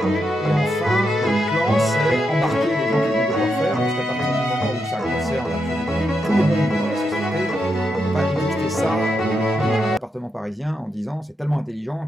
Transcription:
0.00 A3 B3 D#4 D#5
0.04 F#2 A4 B4
0.15 E4
0.25 F#4
0.45 G#2 G#4
0.57 G#4
0.66 A4
0.86 A2 F#4 B4 D#5
1.06 A4
1.23 B3 E4
1.27 G#2 G#4 B4 E5
1.48 B4
1.68 A2 G#4 C#5
1.90 B4
2.10 B2 G#4
2.31 E4
2.43 A3 D#4
2.48 A2 C#4 E4 A4 C#5 E5
2.63 D#4
2.71 E4
2.92 A3 C#4 C#5
3.04 D#4
3.14 E4
3.30 A3 C#4 F#4
3.34 A2 D#4 F#5
3.56 C#4
3.74 B2 B3 D#4 F#4 D#5 F#5
4.19 C#3 D#5
4.32 E5
4.41 F#5
4.62 A2 D#5
4.74 E5
4.84 F#5
4.99 G#3 B3 E4
5.04 E2 B3 B4 E5 G#5
5.25 A3 B4 E5 G#5
5.45 E2 G#3 B4 E5 G#5
5.67 B3 B4 E5 G#5
5.87 E2 C#4 B4 E5 G#5
6.00 D#4
6.08 C#4 B4 E5 G#5
6.23 G#3 B3 E4
6.29 G#2 B3 B4 E5 G#5
6.40 C#4
6.50 D#4 B4 E5 G#5
6.70 G#2 E4 B4 E5 G#5
6.82 C#4
6.91 D#4 B4 E5 G#5
7.12 G#2 E4 B4 E5 G#5
7.24 F#4
7.33 E4 B4 E5 G#5
7.49 A3 C#4
7.53 F#2 C#4 A4 C#5 A5
7.74 B3 A4 C#5 A5
7.95 F#2 A3 A4 C#5 A5
8.15 C#4 A4 C#5 A5
8.36 F#2 D#4 A4 C#5 A5
8.48 E4
8.57 D#4 A4 C#5 A5
8.75 A2 A3 C#4 A4 C#5 F#5
8.89 D#4
8.98 E4 A4 C#5 F#5
9.18 A2 F#4 A4 C#5 F#5
9.31 D#4
9.39 E4 A4 C#5 F#5
9.60 A2 F#4 A4 C#5 F#5
9.72 G#4
9.80 F#4 A4 C#5 F#5

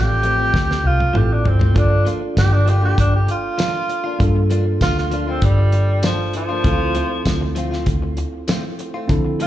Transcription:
Already playing: A1 C4 F4 G4 A4 E5
0.08 muted clean electric guitar stroke
0.23 F3 A3 C4, closed hi-hat
0.38 F3 A3 C4
0.53 D2, muted clean electric guitar stroke, kick, snare
0.69 muted clean electric guitar stroke, snare
0.84 C2 F4, muted clean electric guitar stroke
1.00 high tom
1.13 A1 F3 A3 C4 E4 F4 G4 A4, mid tom
1.29 D4, muted clean electric guitar stroke
1.45 G1 C4, muted clean electric guitar stroke, floor tom
1.59 A3 C4, floor tom
1.74 G1 F3 A#3 D4 F4 A4, kick, closed hi-hat
1.78 D4
1.91 muted clean electric guitar stroke
2.05 F3 A#3 D4 F4, closed hi-hat
2.21 muted clean electric guitar stroke
2.37 G1 G4, kick, snare, closed hi-hat, tambourine
2.52 D4, muted clean electric guitar stroke
2.66 F3 A#3 D4 F4 G4, closed hi-hat
2.81 F3 A#3 D4 F4 G4
2.96 G1 D4, muted clean electric guitar stroke, kick, closed hi-hat
3.12 G4, muted clean electric guitar stroke
3.27 F4, muted clean electric guitar stroke, closed hi-hat
3.58 F3 A#3 D4 F4, snare, closed hi-hat, tambourine
3.73 muted clean electric guitar stroke
3.89 muted clean electric guitar stroke, closed hi-hat
4.04 A#3 D4 F4
4.18 G2 A#3 D4 F4 A4, kick, closed hi-hat
4.35 muted clean electric guitar stroke
4.50 F3 A#3 D4 F4, closed hi-hat
4.66 muted clean electric guitar stroke
4.81 D2 F4, kick, snare, closed hi-hat, tambourine
4.96 F4, muted clean electric guitar stroke, snare
5.11 F3 A#3 D4 F4, closed hi-hat
5.27 F3 A#3 C4 D4 F4
5.42 G1 G3, kick, closed hi-hat
5.58 muted clean electric guitar stroke
5.72 muted clean electric guitar stroke, closed hi-hat
6.03 F3 A#3 D4 F4, snare, closed hi-hat, tambourine
6.19 muted clean electric guitar stroke
6.33 F3, muted clean electric guitar stroke, closed hi-hat
6.49 A#3 D4 F4
6.63 D2 F3 A3 C4 E4 F4 A4, kick, closed hi-hat
6.80 muted clean electric guitar stroke
6.95 F3 A3 C4 F4, closed hi-hat
7.10 muted clean electric guitar stroke
7.25 D2, kick, snare, closed hi-hat, tambourine
7.41 muted clean electric guitar stroke
7.55 F3 A3 C4 F4, closed hi-hat
7.71 F3 A3 C4 F4, snare
7.86 D2, muted clean electric guitar stroke, kick, closed hi-hat
8.02 muted clean electric guitar stroke
8.17 muted clean electric guitar stroke, closed hi-hat
8.48 F3 A3 C4 F4, snare, closed hi-hat, tambourine
8.64 muted clean electric guitar stroke
8.79 muted clean electric guitar stroke, closed hi-hat
8.94 A3 C4 F4
9.07 D3 F3 C4 E4 A4, kick, closed hi-hat
9.25 muted clean electric guitar stroke
9.40 F3 A3 C4 F4, closed hi-hat

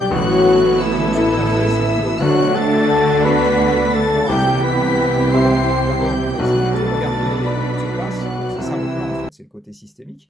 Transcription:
Already playing: B2 G3 D4 G4 D5 G5 G6
0.11 A1 A2 F#3 B3 E4 F#4 A4 B4 F#5 F#6
0.45 B3
0.79 E3 E4 A4 E5 E6
1.14 E3 E4 A4 B4 E5 E6
1.50 E5
1.86 B4
2.20 D2 D3 F#3 A3 D4 F#4 D5 F#5 F#6
2.55 A3 D4 A4 A5 A6
3.24 B3 F#4 A4 B4 D5 B5 B6
3.60 F#5
3.93 A3 A4 D5 A5 A6
4.28 C2 C3 E3 G3 E4 G4 G5 G6
4.63 B3 E4 B4 B5 B6
4.99 E5
5.33 C4 G4 C5 E5 C6 C7
5.70 G5
6.04 G3 G4 E5 G5 G6
6.39 B1 B2 F#3 D4 F#4 B4 D5 F#5 F#6
6.74 A3 F#4 A4 A5 A6
7.11 D5
7.46 B3 B4 D5 F#5 B5 B6
7.84 B5
8.20 F#3 F#4 F#5 F#6
8.58 C2 C3 E3 E4 G4 C5 E5 E6
8.97 E4

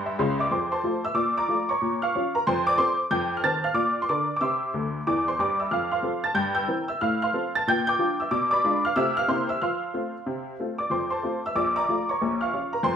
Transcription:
Already playing: G2
0.06 E5
0.19 C#2 C#3 C6
0.39 D5 E5 D6
0.51 F2 C5 C6
0.72 C5 A5 C6
0.83 F3 A3 F4
1.05 E5 E6
1.14 A#2 D5 D6
1.38 D5 A#5 D6
1.48 F3 A3 F4
1.69 C#5 A#5 C#6
1.82 A#2
2.02 F5 C#6 F6
2.15 F3 C#4 F4
2.35 A#4 A#5
2.47 F2 C5 C6
2.67 D5 D6
2.77 F3 C4 A4 C5 C6
3.11 F2 G5 G6
3.37 F6
3.44 D#3 C4 C5 A5 A6
3.64 F5 F6
3.74 A#2 D5 D6
4.02 C6
4.09 D3 D4 A#4 D5 D6
4.36 D6
4.41 C3 E5 C6 E6
4.74 D2 D3
5.07 E2 E3 D5 D6
5.28 C5 C6
5.39 G2 G3 D5 D6
5.60 E5 E6
5.71 F2 F5 F6
5.91 F5 C6 F6
6.02 F3 C4 A4
6.24 A5 A6
6.35 G2 G5 G6
6.55 G5 E6 G6
6.68 E3 C4 A#4
6.88 E5 E6
7.01 A2 F5 F6
7.22 F5 C6 F6
7.33 F3 C4 A4
7.55 A5 A6
7.67 A#2 G5 G6
7.87 G5 D6 G6
7.99 F3 D4 F4
8.20 E5 E6
8.31 B2 D5 D6
8.51 D5 B5 D6
8.64 G#3 D4 F4
8.85 F5 F6
8.96 C3 A3 C4 F4 E5 E6
9.17 F5 F6
9.28 C3 A#3 C4 E4 C5 C6
9.49 E5 E6
9.62 F3 F5 C6 F6
9.94 A3 C4 F4
10.26 C3
10.60 A3 C4 F4
10.78 D5 D6
10.90 F2 F3 C5 C6
11.10 C5 A5 C6
11.23 A3 C4 F4
11.46 E5 E6
11.55 A#1 A#2 D5 D6
11.76 D5 A#5 D6
11.89 F3 A3 F4
12.09 C#5 A#5 C#6
12.21 A#1 A#2
12.41 F5 C#6 F6
12.53 F3 C#4 F4
12.73 A#4 A#5
12.83 F2 F3 C5 C6

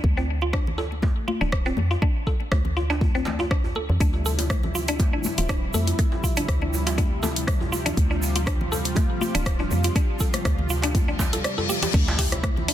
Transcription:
0.04 D2, kick, muted conga, high conga
0.17 C4, djembe tone
0.42 F4, muted conga
0.53 D4, kick, cross-stick, djembe tone
0.67 muted conga, low conga
0.78 A4, djembe tone
0.92 muted conga
1.02 A3, kick, djembe slap, high conga, djembe tone, djembe bass
1.28 F4, muted conga, high conga
1.41 D1 D4, djembe tone, low conga
1.52 kick, cross-stick, muted conga
1.66 C4, djembe tone
1.77 F2, muted conga, high conga, low conga
1.91 F4, djembe tone
2.02 D4, kick, muted conga, high conga
2.27 A4, kick, djembe tone
2.40 muted conga
2.52 D2 A3, kick, cross-stick, djembe tone
2.65 muted conga, low conga
2.77 F4, djembe tone
2.90 D4, muted conga, djembe slap
3.01 kick, high conga, djembe bass
3.15 C4, djembe tone
3.25 djembe slap, muted conga, high conga, low conga
3.39 F4, djembe tone
3.51 D4, kick, cross-stick, muted conga
3.64 djembe tone, djembe bass
3.75 A4, muted conga
3.90 F2, low conga
4.00 D2 C3 F3 G3 D4 E4, kick, closed hi-hat, muted conga, high conga, shaker
4.13 djembe tone
4.26 A4, shaker
4.38 closed hi-hat, muted conga, djembe tone, shaker
4.50 A3, kick, cross-stick, closed hi-hat, shaker
4.63 muted conga, djembe tone, low conga
4.75 F4, shaker
4.88 D4, closed hi-hat, muted conga, shaker
4.99 kick, closed hi-hat, djembe slap, djembe tone, high conga, djembe bass, shaker
5.13 D4
5.24 muted conga, high conga, djembe tone, shaker
5.37 D1 F4, closed hi-hat, low conga, shaker
5.49 D4, kick, cross-stick, closed hi-hat, muted conga, djembe tone, shaker
5.74 F2 A4, muted conga, high conga, low conga, shaker
5.87 closed hi-hat, djembe tone, shaker
5.99 A3, kick, closed hi-hat, muted conga, high conga, shaker
6.12 djembe tone
6.24 F4, kick, shaker
6.36 D4, closed hi-hat, muted conga, djembe tone, shaker
6.48 D2, kick, cross-stick, closed hi-hat, shaker
6.61 D4, muted conga, low conga
6.74 djembe tone, shaker
6.87 F4, closed hi-hat, djembe slap, muted conga, shaker
6.98 D4, kick, closed hi-hat, djembe tone, high conga, djembe bass, shaker
7.23 A4, djembe slap, muted conga, high conga, djembe tone, low conga, shaker
7.36 closed hi-hat, shaker
7.47 A3, kick, cross-stick, closed hi-hat, muted conga, shaker
7.61 djembe tone, djembe bass
7.72 F4, muted conga, shaker
7.86 D4, closed hi-hat, djembe tone, low conga, shaker
7.97 D2 F4, kick, closed hi-hat, muted conga, high conga, shaker
8.11 D4, djembe tone
8.22 shaker
8.36 F4, closed hi-hat, muted conga, shaker
8.46 D4, kick, cross-stick, closed hi-hat, djembe tone, shaker
8.61 muted conga, low conga
8.72 A4, djembe tone, shaker
8.85 closed hi-hat, muted conga, shaker
8.95 A3, kick, closed hi-hat, djembe slap, high conga, djembe tone, djembe bass, shaker
9.21 F4, muted conga, high conga, shaker
9.35 D1 D4, closed hi-hat, djembe tone, low conga, shaker
9.46 kick, cross-stick, closed hi-hat, shaker
9.59 D4, djembe tone
9.71 F2, muted conga, high conga, low conga, shaker
9.84 F4, closed hi-hat, djembe tone, shaker
9.95 D4, kick, closed hi-hat, muted conga, high conga, shaker
10.20 A4, kick, djembe tone, shaker
10.33 cross-stick, closed hi-hat, muted conga, high conga, shaker
10.45 D2 A3, kick, cross-stick, closed hi-hat, djembe tone, shaker
10.58 muted conga, low conga
10.69 F4, djembe tone, shaker
10.82 D4, closed hi-hat, djembe slap, muted conga, shaker
10.95 kick, closed hi-hat, reverse cymbal, high conga, djembe bass, shaker
11.08 D4, djembe tone
11.19 kick, djembe slap, muted conga, high conga, low conga, shaker
11.33 A4, closed hi-hat, djembe tone, shaker
11.44 D5, cross-stick, closed hi-hat, muted conga, shaker
11.58 A4, djembe tone, djembe bass
11.69 G4, muted conga, shaker
11.82 G4, closed hi-hat, djembe slap, low conga, shaker
11.94 D2 C3 F3 G3 D4 E4, kick, closed hi-hat, crash, sub drop, muted conga, high conga
12.08 djembe slap, djembe tone
12.18 G4, kick, open hi-hat, djembe slap
12.32 cross-stick, closed hi-hat, muted conga, djembe tone
12.43 A3, kick, cross-stick, closed hi-hat
12.57 muted conga, djembe tone, low conga
12.68 D4, open hi-hat

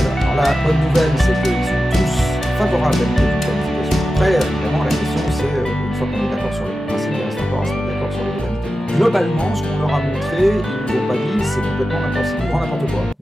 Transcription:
Already playing: C2 C3 E3 G3 C4 E4 G4 C5 E5 G5 E6
0.17 E4 G4 F#5
0.21 G3 C4, kick
0.43 C2 C3 E3 G3 C4 E4 G4 E5, ride bell
0.70 G3 C4 E4 G4
0.94 C3 E3 G3 C4 E4 G4, snare, ride bell
1.18 B1 B2 F#3 B3 D4 F#4 B4 D5 F#5 D6, kick
1.34 snare
1.43 B2 F#3 B3 D4 F#4 F#5, ride bell
1.67 B1 D4 F#4 D5
1.72 B3
1.93 B2 F#3 B3 D4 F#4 E5, kick, snare, ride bell
2.17 B3 D4 F#4 E5, kick
2.41 B1 B2 F#3 B3 D4 F#4 D5, ride bell
2.66 B3 D4 F#4
2.91 B2 F#3 B3 D4 F#4, snare, ride bell
3.16 D2 D3 F#3 A3 D4 F#4 A4 D5, kick, snare
3.42 D3 A3 D4 F#4, ride bell
3.67 D2 A3 D4 F#4
3.91 D3 F#3 A3 D4 F#4, kick, snare, ride bell
4.15 A3 D4 F#4, kick
4.39 D2 D3 F#3 A3 D4 F#4, ride bell
4.65 A3 D4 F#4
4.90 D3 F#3 A3 D4 F#4, snare, ride bell
5.16 A3 D4 F#4, snare
5.28 floor tom
5.39 G1 G2 D3 G3 B3 D4 G4 B4
5.65 G2 D3 G3 B3 D4 G4 B4
5.91 B3
6.13 B3 D4 G4 C5
6.17 G3
6.38 A1 A2 G3 A3 D4 G4 D5
6.64 D3 G3 A3 D4 G4
6.88 A2 D3 G3 A3 D4 G4 D5
7.12 G3 A3 D4 G4 A4 C5
7.37 G1 G2 D3 G3 B3 D4 G4 B4
7.62 G2 D3 G3 B3 D4 G4 D5
7.89 B3
8.14 G3 B3 D4 G4
8.38 A#1 A#2 F3 A#3 D4 A#4
8.64 F3 A#3 D4 A#4
8.88 A#2 D3 F3 A#3 D4 A#4
9.13 F3 A#3 D4 A#4
9.39 G1 G2 D3 G3 B3 D4 G4
9.63 G2 D3 G3 B3 D4 G4
9.88 B3 E5
10.14 G3 B3 D4 G4 D5
10.38 A1 A2 G3 A3 D4 G4
10.64 D3 G3 A3 D4 G4 B4
10.87 A2 D3 G3 A3 D4 G4 A4
11.13 G3 A3 D4 G4 A4
11.38 G1 G2 D3 G3 B3 D4 G4 B4
11.62 G2 D3 G3 B3 D4 G4
11.90 B3 B4
12.12 G3 B3 D4 G4 D5
12.37 A#1 A#2 F3 A#3 D4 A#4 F5
12.62 F3 A#3 D4 A#4
12.75 E5
12.88 G#1 A#2 D3 F3 A#3 D4 A#4

